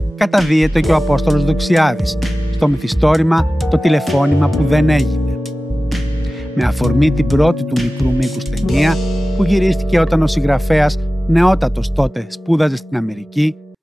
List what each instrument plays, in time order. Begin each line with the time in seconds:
Already playing: synth keys E3 E4 G#4 B4 C#5
0.38 sub bass E1, snare, closed hi-hat
0.61 sub bass E1
0.82 sub bass F#1, synth keys F#3 E4 A4, kick, open hi-hat
0.87 synth keys A#4 D5
1.30 closed hi-hat
1.76 closed hi-hat
1.99 sub bass A1, kick
2.23 snare, closed hi-hat
2.69 sub bass A#1
2.92 sub bass A#1, kick
3.15 sub bass D2, closed hi-hat
3.38 sub bass D2, synth keys C5 A5, kick
3.61 synth keys A#4 F#5, kick, closed hi-hat
3.85 synth keys E5
4.07 sub bass F#2, synth keys F#4 D5, snare, closed hi-hat
4.30 sub bass F#2, synth keys D4 A#4
4.51 sub bass B1, synth keys B2 B3 D4, kick, closed hi-hat
4.56 synth keys A4 C#5
4.99 closed hi-hat
5.46 closed hi-hat
5.69 sub bass A1
5.92 snare, closed hi-hat
6.38 sub bass B1
6.61 sub bass B1, kick
6.82 sub bass C#2, synth keys C#3 B3 D4, closed hi-hat
6.87 synth keys F4 C#5
7.08 sub bass G#1
7.30 kick, closed hi-hat
7.76 sub bass F1, snare, closed hi-hat
8.00 sub bass F1, kick
8.23 closed hi-hat, open hi-hat
8.34 closed hi-hat
8.46 sub bass F1, closed hi-hat
8.57 closed hi-hat
8.63 synth keys F#3 F#4
8.68 sub bass F#1, synth keys A4 A#4, kick, crash
8.74 synth keys D5 E5
10.07 cross-stick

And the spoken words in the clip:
καταδίεται και ο Απόστολος Δοξιάδης, στο μυθιστόρημα «Το τηλεφώνημα που δεν έγινε». Με αφορμή την πρώτη του μικρού μήκους ταινία, που γυρίστηκε όταν ο συγγραφέας νεότατος τότε σπούδαζε στην Αμερική,